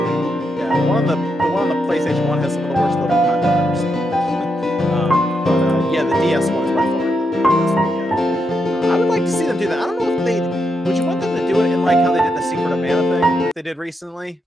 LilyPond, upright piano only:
\new Staff \with { instrumentName = "Upright piano" } { \time 4/4 \key bes \major \tempo 4 = 89 c'''8 r8 bes''4 bes''2 | g''8 f''8 f''4 g''4 r8 c'''8~ | c'''4 bes''4 bes''4 c'''8 bes''8 | a''2. r4 |
r4. f''8 a''4 r8 bes''8 | }